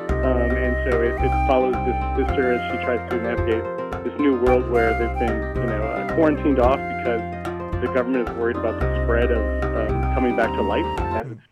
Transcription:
0.00 0.14 F3 medium
0.00 0.23 C4 medium
0.00 1.34 F4 medium
0.00 1.05 G4 medium
0.00 1.14 A4 medium
0.08 1.15 C2 medium
0.08 0.49 C3 medium
0.08 0.91 D#4 medium
0.08 0.34 D#5 medium
0.08 calabash thump medium
0.08 calabash click medium
0.23 0.64 C4 medium
0.35 1.19 D#5 loud
0.50 0.90 C3 medium
0.50 calabash click soft
0.64 1.74 C4 medium
0.78 calabash click soft
0.91 1.18 C3 medium
0.91 1.33 D#4 medium
0.91 calabash click medium
1.05 2.15 G4 medium
1.18 1.44 C2 medium
1.18 2.33 C3 medium
1.18 1.71 G5 loud
1.18 calabash thump medium
1.32 2.76 D#4 medium
1.32 calabash click soft
1.47 2.62 D4 medium
1.60 2.33 G3 medium
1.71 2.24 C2 medium
1.71 2.01 C4 medium
1.71 2.16 G5 medium
1.71 calabash click medium
1.88 3.03 A4 medium
2.01 3.78 C4 medium
2.15 3.24 G4 medium
2.20 2.28 G5 medium
2.27 3.33 F2 medium
2.27 2.69 F3 medium
2.27 3.10 F5 loud
2.27 3.22 G5 medium
2.27 calabash thump medium
2.27 calabash click medium
2.42 3.42 F5 medium
2.56 3.63 D#5 medium
2.69 3.09 F3 medium
2.69 3.81 D5 medium
2.69 calabash click soft
2.83 3.64 C5 medium
2.97 3.44 A#4 medium
2.97 calabash click soft
3.08 3.37 F3 medium
3.08 3.37 A4 medium
3.08 3.91 C5 medium
3.08 calabash click medium
3.24 4.65 G4 medium
3.37 3.62 F2 medium
3.37 4.51 F3 medium
3.37 3.84 A4 medium
3.37 calabash thump medium
3.51 3.78 A#4 medium
3.51 calabash click soft
3.65 4.18 C5 medium
3.78 4.60 C4 medium
3.78 4.05 A#4 medium
3.92 4.42 F2 medium
3.92 5.23 A4 medium
3.92 calabash click medium
4.06 5.33 A#4 medium
4.19 5.70 F4 medium
4.19 5.38 C5 medium
4.33 4.46 D#4 medium
4.46 5.51 C2 medium
4.46 4.86 C3 medium
4.46 5.28 D#4 medium
4.46 4.54 G5 loud
4.46 calabash thump medium
4.46 calabash click medium
4.60 5.01 C4 medium
4.74 5.12 F5 loud
4.87 5.27 C3 medium
4.87 calabash click soft
5.01 6.09 C4 medium
5.14 5.30 G5 medium
5.14 calabash click soft
5.28 5.54 C3 medium
5.28 5.69 D#4 medium
5.28 5.55 D#5 medium
5.28 calabash click medium
5.42 6.50 G4 medium
5.55 5.81 C2 medium
5.55 6.69 C3 medium
5.55 5.83 D#5 medium
5.55 calabash thump medium
5.68 7.31 D#4 medium
5.68 calabash click soft
5.82 7.38 D4 medium
5.82 6.10 F5 medium
5.96 6.69 G3 medium
6.09 6.60 C2 medium
6.09 6.37 C4 medium
6.09 6.23 D#5 medium
6.09 calabash click medium
6.22 7.55 A4 medium
6.22 6.37 D5 medium
6.35 8.13 C4 medium
6.35 6.64 C5 medium
6.51 7.92 G4 medium
6.63 7.69 F2 medium
6.63 7.04 F3 medium
6.63 7.45 F5 medium
6.63 calabash thump medium
6.63 calabash click medium
6.77 calabash click soft
7.05 7.45 F3 medium
7.05 7.98 G5 medium
7.19 8.18 F5 medium
7.32 7.79 D#5 medium
7.45 7.72 F3 medium
7.45 7.72 D5 medium
7.45 calabash click medium
7.60 7.86 C5 medium
7.72 7.97 F2 medium
7.72 8.86 F3 medium
7.72 8.60 D5 medium
7.72 calabash thump medium
7.86 9.05 C5 medium
7.86 calabash click soft
8.00 9.28 A#4 medium
8.14 8.95 C4 medium
8.14 9.46 A4 medium
8.26 8.77 F2 medium
8.26 9.69 G4 medium
8.26 calabash click medium
8.41 8.54 F4 medium
8.54 8.81 D#4 medium
8.54 10.06 F4 medium
8.54 8.82 D5 medium
8.68 9.68 D4 medium
8.80 9.85 C2 medium
8.80 9.21 C3 medium
8.80 9.62 D#4 medium
8.80 9.06 D#5 medium
8.80 calabash thump medium
8.80 calabash click soft
8.95 9.35 C4 medium
9.07 9.90 D#5 medium
9.22 9.61 C3 medium
9.22 calabash click soft
9.35 10.43 C4 medium
9.49 calabash click soft
9.62 9.88 C3 medium
9.62 10.03 D#4 medium
9.62 calabash click medium
9.76 10.83 G4 medium
9.89 10.14 C2 loud
9.89 11.02 C3 medium
9.89 10.44 G5 medium
9.89 calabash thump medium
10.03 11.20 D#4 medium
10.03 calabash click soft
10.16 11.20 D4 medium
10.30 11.02 G3 medium
10.42 10.93 D#2 medium
10.42 10.70 C4 medium
10.42 10.98 A#5 medium
10.42 calabash click medium
10.57 11.20 A3 medium
10.70 11.20 C4 medium
10.84 11.20 G4 medium
10.96 11.20 F2 medium
10.96 11.20 F3 medium
10.96 11.20 A4 medium
10.96 11.20 A5 loud
10.96 calabash thump medium
10.96 calabash click medium
11.11 11.20 F4 medium

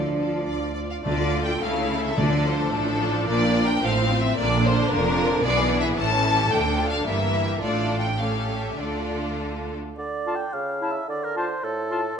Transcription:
0.00 0.40 D2 soft
0.00 0.73 D3 medium
0.00 0.76 F3 medium
0.00 0.75 D4 medium
0.00 0.15 F4 soft
0.00 0.14 A4 soft
0.00 0.16 D5 soft
0.15 0.75 F4 soft
0.15 0.39 A4 soft
0.15 0.75 D5 soft
0.45 0.99 D2 soft
0.45 0.73 D5 soft
0.75 1.04 F4 soft
0.75 0.81 D5 soft
0.75 1.04 D5 soft
0.90 0.96 F5 soft
1.04 1.52 D2 medium
1.04 1.52 D3 medium
1.04 1.58 D3 medium
1.04 1.18 A3 medium
1.04 2.13 A3 medium
1.04 1.57 F4 medium
1.04 1.57 D5 medium
1.04 1.40 D5 medium
1.18 1.33 D4 soft
1.32 1.47 F4 medium
1.44 1.60 A4 medium
1.44 1.62 G5 medium
1.61 2.08 C#2 medium
1.61 2.08 C#3 medium
1.61 1.75 A3 medium
1.61 2.17 E4 medium
1.61 3.28 A4 medium
1.61 1.99 F5 medium
1.76 1.90 C#4 medium
1.89 2.03 E4 medium
2.00 2.17 C#4 medium
2.00 2.18 E5 medium
2.16 2.63 D2 medium
2.16 2.63 D3 medium
2.16 2.96 D3 medium
2.16 4.37 F3 medium
2.16 2.30 A3 medium
2.16 3.83 D4 medium
2.16 2.45 D5 medium
2.30 2.44 D4 medium
2.44 2.58 F4 medium
2.44 2.73 C5 medium
2.59 2.73 D4 medium
2.72 3.18 A1 medium
2.72 3.18 A2 medium
2.72 2.87 A3 medium
2.72 3.27 A4 medium
2.87 3.00 D4 medium
3.01 3.14 F4 medium
3.14 3.28 D4 medium
3.28 3.74 A#1 medium
3.28 3.74 A#2 medium
3.28 3.41 A#3 medium
3.28 3.83 A#4 medium
3.28 3.64 D5 loud
3.42 3.55 D4 medium
3.55 3.69 F4 medium
3.66 3.83 D4 medium
3.66 3.84 G5 loud
3.83 4.28 A1 medium
3.83 4.28 A2 medium
3.83 3.96 A3 medium
3.83 4.37 C4 medium
3.83 4.38 C5 medium
3.83 4.20 F5 medium
3.98 4.11 C4 medium
4.12 4.24 F4 medium
4.20 4.37 C4 medium
4.20 4.38 E5 loud
4.37 4.82 A#1 medium
4.37 4.82 A#2 medium
4.37 5.42 D3 medium
4.37 4.50 A#3 medium
4.37 5.42 D4 medium
4.37 5.42 A#4 medium
4.37 4.64 D5 loud
4.52 4.65 D4 medium
4.65 4.78 F4 medium
4.65 4.91 C5 loud
4.79 4.91 D4 medium
4.91 5.35 F1 medium
4.91 5.35 F2 medium
4.91 5.05 A#3 medium
4.91 5.44 A#4 loud
5.05 5.18 D4 medium
5.18 5.31 F4 medium
5.31 5.44 D4 medium
5.43 5.89 B1 medium
5.43 5.88 B2 medium
5.43 6.52 E3 medium
5.43 5.56 G#3 medium
5.43 5.98 B3 medium
5.43 5.98 G#4 medium
5.43 5.79 D5 loud
5.58 5.71 B3 medium
5.71 5.84 D4 medium
5.80 5.98 E4 medium
5.80 5.87 E5 medium
5.97 6.43 A1 medium
5.97 6.43 A2 medium
5.97 6.11 A3 medium
5.97 6.52 C#4 medium
5.97 7.07 A4 medium
5.97 6.51 A5 loud
6.11 6.25 C#4 medium
6.26 6.39 E4 medium
6.39 6.52 G4 medium
6.51 6.97 D2 medium
6.51 7.07 D3 medium
6.51 6.64 A3 medium
6.51 7.06 D4 medium
6.51 6.88 G5 loud
6.64 6.78 D4 medium
6.78 6.92 F4 medium
6.90 7.06 D4 medium
6.90 7.07 F5 medium
7.05 7.52 G1 medium
7.05 7.52 G2 medium
7.05 7.61 E3 medium
7.05 7.19 G3 medium
7.05 7.61 A#3 medium
7.05 7.62 A#4 medium
7.05 7.60 E5 medium
7.21 7.34 A#3 medium
7.35 7.48 E4 medium
7.47 7.61 G4 soft
7.61 8.74 A1 medium
7.61 8.74 A2 medium
7.61 8.15 A3 medium
7.61 8.15 D4 medium
7.61 8.14 F4 medium
7.61 8.14 A4 medium
7.61 7.99 D5 medium
7.99 8.18 G5 medium
8.18 8.77 A3 soft
8.18 8.77 C#4 medium
8.18 8.77 G4 soft
8.18 8.77 A4 medium
8.18 8.58 F5 medium
8.58 8.78 E5 medium
8.78 9.75 D2 soft
8.78 9.76 D3 soft
8.78 9.76 A3 soft
8.78 9.77 D4 soft
8.78 9.77 F4 soft
8.78 9.76 A4 soft
8.78 9.39 D5 medium
9.98 10.44 D3 soft
9.98 10.37 D5 medium
10.26 10.36 F4 soft
10.26 10.39 A5 soft
10.35 10.54 G5 medium
10.53 11.00 C#3 soft
10.53 10.93 F5 medium
10.81 10.91 E4 soft
10.81 10.94 A5 soft
10.91 11.09 E5 medium
11.08 11.54 D3 medium
11.08 11.25 D5 medium
11.24 11.37 A#4 medium
11.36 11.46 F4 soft
11.36 11.66 C5 medium
11.36 11.49 A5 soft
11.63 12.09 A2 medium
11.63 12.17 A4 medium
11.90 12.00 F4 medium
11.90 12.03 A5 medium

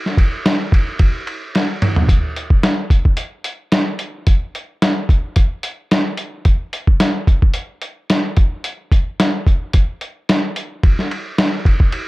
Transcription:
0.06 snare soft
0.17 kick medium
0.17 ride medium
0.46 snare loud
0.46 ride medium
0.72 kick medium
0.72 ride medium
0.99 kick loud
0.99 ride medium
1.27 ride medium
1.55 snare medium
1.55 ride medium
1.82 mid tom loud
1.82 ride medium
1.96 floor tom loud
2.09 kick loud
2.09 closed hi-hat medium
2.36 closed hi-hat medium
2.50 kick medium
2.63 snare loud
2.63 closed hi-hat medium
2.90 kick medium
2.90 closed hi-hat medium
3.05 kick medium
3.17 closed hi-hat medium
3.44 closed hi-hat medium
3.72 snare loud
3.72 closed hi-hat medium
3.99 closed hi-hat medium
4.27 kick loud
4.27 closed hi-hat medium
4.55 closed hi-hat medium
4.82 snare loud
4.82 closed hi-hat medium
5.09 kick medium
5.09 closed hi-hat medium
5.36 kick medium
5.36 closed hi-hat medium
5.63 closed hi-hat medium
5.91 snare medium
5.91 closed hi-hat medium
6.17 closed hi-hat medium
6.45 kick loud
6.45 closed hi-hat medium
6.73 closed hi-hat medium
6.87 kick medium
7.00 snare loud
7.00 closed hi-hat medium
7.27 kick medium
7.27 closed hi-hat medium
7.42 kick medium
7.54 closed hi-hat loud
7.82 closed hi-hat medium
8.10 snare loud
8.10 closed hi-hat medium
8.37 kick medium
8.37 closed hi-hat medium
8.64 closed hi-hat medium
8.92 kick medium
8.92 closed hi-hat medium
9.20 snare loud
9.20 closed hi-hat medium
9.47 kick medium
9.47 closed hi-hat medium
9.73 kick medium
9.73 closed hi-hat loud
10.01 closed hi-hat medium
10.29 snare medium
10.29 closed hi-hat medium
10.56 closed hi-hat medium
10.83 kick loud
10.83 ride medium
10.99 snare soft
11.11 ride medium
11.38 snare loud
11.38 ride medium
11.65 kick loud
11.65 ride medium
11.80 kick medium
11.92 ride medium

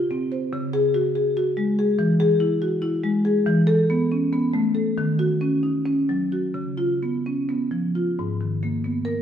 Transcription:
0.00 0.49 C#3 medium
0.00 0.23 F4 medium
0.11 0.45 C4 medium
0.32 0.53 C5 medium
0.53 1.95 C#3 medium
0.73 1.08 G#4 loud
0.94 1.28 F#4 medium
1.15 1.37 G#4 medium
1.37 1.70 F#4 medium
1.57 1.90 G#3 medium
1.79 1.99 G#4 medium
1.99 3.41 E3 loud
2.20 2.53 G#4 loud
2.40 2.73 E4 medium
2.62 2.82 F#4 medium
2.82 3.16 E4 medium
3.04 3.37 G#3 medium
3.25 3.46 G#4 medium
3.47 4.94 E3 loud
3.67 4.02 A4 loud
3.90 4.24 B3 medium
4.12 4.33 C#4 medium
4.33 4.67 B3 medium
4.53 4.88 A3 medium
4.75 4.97 A4 medium
4.98 6.51 D#3 loud
5.19 5.54 F#4 medium
5.41 5.76 C#4 medium
5.63 5.85 D#4 medium
5.86 6.22 C#4 medium
6.09 6.46 F#3 medium
6.32 6.55 F#4 medium
6.54 8.15 C#3 medium
6.77 7.16 F4 medium
7.03 7.40 B3 medium
7.26 7.50 C#4 medium
7.49 7.87 B3 medium
7.71 8.10 F3 medium
7.95 8.19 F4 medium
8.19 9.21 G#2 medium
8.41 8.76 D#3 medium
8.63 8.97 A#3 medium
8.84 9.18 B3 medium
9.05 9.21 A#4 medium

